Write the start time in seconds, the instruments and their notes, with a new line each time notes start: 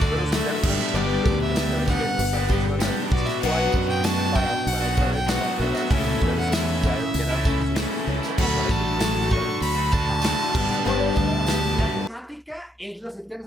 Already playing: fingered electric bass D2, fiddle D5
0.01 overdriven electric guitar D3 A3 D4 F#4, twelve-string acoustic guitar A4, kick, tambourine
0.17 muted overdriven electric guitar stroke, tambourine
0.32 overdriven electric guitar D3 A3 D4 F#4, twelve-string acoustic guitar F#3 A4, fiddle E5, snare, open hi-hat, tambourine
0.49 tambourine
0.63 fingered electric bass G1, overdriven electric guitar G2 D3 G3 B3 D4 G4, kick, tambourine, crash
0.78 overdriven electric guitar G3 B3 D4 G4, snare, tambourine
0.94 fingered electric bass G1, overdriven electric guitar G2 D3 G3 B3 D4 G4, fiddle D5, tambourine
1.11 tambourine
1.25 fingered electric bass D2, twelve-string acoustic guitar G3 B3 D4 G4, kick, tambourine
1.42 fiddle E5
1.56 overdriven electric guitar G2 D3 G3 B3 D4 G4, snare, open hi-hat, tambourine
1.72 tambourine
1.87 overdriven electric guitar G3 B3 D4 G4, fiddle F#5, kick, tambourine
2.03 muted overdriven electric guitar stroke
2.19 fingered electric bass G1, open hi-hat
2.34 overdriven electric guitar G3 B3 D4 G4
2.48 overdriven electric guitar G3 B3 D4 G4, kick, tambourine
2.64 muted overdriven electric guitar stroke, tambourine
2.79 overdriven electric guitar G2 D3 G3 B3 D4 G4, snare, open hi-hat, tambourine
2.95 tambourine
3.10 fingered electric bass B1, overdriven electric guitar B2 F#3 B3 D4 F#4, fiddle D5, kick, tambourine
3.26 overdriven electric guitar B3 D4 F#4, fiddle E5, snare, tambourine
3.41 fingered electric bass B1, overdriven electric guitar B2 F#3 B3 D4 F#4, fiddle F#5, crash, tambourine
3.57 tambourine
3.72 fingered electric bass F#2, twelve-string acoustic guitar D4 F#4, kick, tambourine
3.77 twelve-string acoustic guitar B3
3.89 fiddle G5
4.03 overdriven electric guitar B2 F#3 B3 D4 F#4, fiddle A5, snare, open hi-hat, tambourine
4.19 tambourine
4.34 overdriven electric guitar F#3 B3 D4 F#4, fiddle G5, kick, tambourine
4.50 muted overdriven electric guitar stroke
4.67 fingered electric bass B1, fiddle F#5, open hi-hat
4.81 overdriven electric guitar B3 D4 F#4
4.96 overdriven electric guitar F#3 B3 D4 F#4, kick, tambourine
5.12 fiddle G5, muted overdriven electric guitar stroke, tambourine
5.27 overdriven electric guitar B2 F#3 B3 D4 F#4, fiddle F#5, snare, open hi-hat, tambourine
5.44 tambourine
5.58 fingered electric bass B1, overdriven electric guitar F#3 B3 D4 F#4, fiddle E5, tambourine
5.74 overdriven electric guitar B3 D4 F#4, snare, tambourine
5.88 fingered electric bass C#2, overdriven electric guitar C#3 E3 A3 C#4 E4, twelve-string acoustic guitar A4, kick, open hi-hat, tambourine
6.06 tambourine
6.21 fingered electric bass E2, twelve-string acoustic guitar A3 C#4 A4, kick
6.36 fiddle F#5, tambourine
6.52 overdriven electric guitar C#3 E3 A3 C#4 E4, twelve-string acoustic guitar A4, fiddle E5, snare, open hi-hat, tambourine
6.68 tambourine
6.83 overdriven electric guitar E3 A3 C#4 E4, kick, tambourine
6.98 muted overdriven electric guitar stroke, tambourine
7.14 fingered electric bass C#2, open hi-hat, tambourine
7.29 overdriven electric guitar A3 C#4 E4, tambourine
7.45 overdriven electric guitar E3 A3 C#4 E4, twelve-string acoustic guitar A4, kick, tambourine
7.61 muted overdriven electric guitar stroke, tambourine
7.76 overdriven electric guitar C#3 E3 A3 C#4 E4, twelve-string acoustic guitar A4, snare, open hi-hat, tambourine
7.93 tambourine
8.06 fingered electric bass C#2, overdriven electric guitar E3 A3 C#4 E4, twelve-string acoustic guitar A4, tambourine
8.21 overdriven electric guitar A3 C#4 E4, snare, tambourine
8.37 fingered electric bass D2, overdriven electric guitar D3 A3 D4 F#4, twelve-string acoustic guitar F#3, fiddle B5, kick, tambourine, crash
8.55 tambourine
8.68 fingered electric bass A1, twelve-string acoustic guitar A3 D4 F#4, fiddle A5, kick, tambourine
8.98 overdriven electric guitar D3 A3 D4 F#4, twelve-string acoustic guitar F#3, snare, open hi-hat, tambourine
9.16 tambourine
9.30 overdriven electric guitar D3 A3 D4 F#4, fiddle C#6, kick, tambourine
9.45 muted overdriven electric guitar stroke
9.61 fingered electric bass D2, fiddle B5, open hi-hat
9.75 overdriven electric guitar A3 D4 F#4
9.90 overdriven electric guitar D3 A3 D4 F#4, fiddle A5, kick, tambourine
10.07 muted overdriven electric guitar stroke, tambourine
10.22 overdriven electric guitar D3 A3 D4 F#4, twelve-string acoustic guitar F#3, snare, open hi-hat, tambourine
10.38 tambourine
10.52 fingered electric bass G1, overdriven electric guitar G2 D3 G3 B3 D4 G4, kick, tambourine, crash
10.69 overdriven electric guitar G3 B3 D4 G4, snare, tambourine
10.84 fingered electric bass G1, overdriven electric guitar G2 D3 G3 B3 D4 G4, fiddle A5, tambourine
11.01 tambourine
11.16 fingered electric bass D2, twelve-string acoustic guitar G3 B3 D4 G4, kick, tambourine
11.46 overdriven electric guitar G2 D3 G3 B3 D4 G4, snare, open hi-hat, tambourine
11.63 tambourine
11.78 overdriven electric guitar G3 B3 D4 G4, kick
11.94 muted overdriven electric guitar stroke